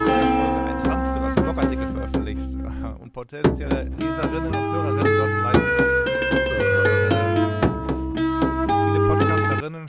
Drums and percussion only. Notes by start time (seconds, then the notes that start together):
0.07 frame drum
0.85 frame drum
1.37 frame drum
1.62 frame drum
2.14 frame drum
3.44 frame drum
3.71 frame drum
4.23 frame drum
5.01 frame drum
5.54 frame drum
5.79 frame drum
6.32 frame drum
7.11 frame drum
7.62 frame drum
7.89 frame drum
8.42 frame drum
9.20 frame drum